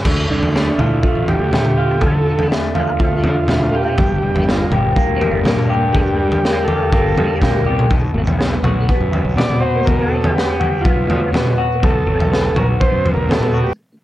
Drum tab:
CC |x---------------|----------------|----------------|----------------|
SD |----o-------o---|----o-------o---|----o-------o---|----o-------o---|
T2 |------o-----oo--|------------oo--|------o-----oo--|------------o--o|
FT |o--o--o---o-o---|o--o--o---o-o---|o--o--o---o-o---|o--o--o---o-o---|
BD |o-------o-------|o-------o-------|o-------o-------|o-------o---o---|

CC |----------------|----------------|----------------|
SD |----o-------o---|----o-------o---|----o-------o---|
T2 |------o-----oo--|------------oo--|------o-----oo--|
FT |o--o--o---o-o---|o--o--o---o-o---|o--o--o---o-o---|
BD |o-------o-------|o-------o-------|o-------o-------|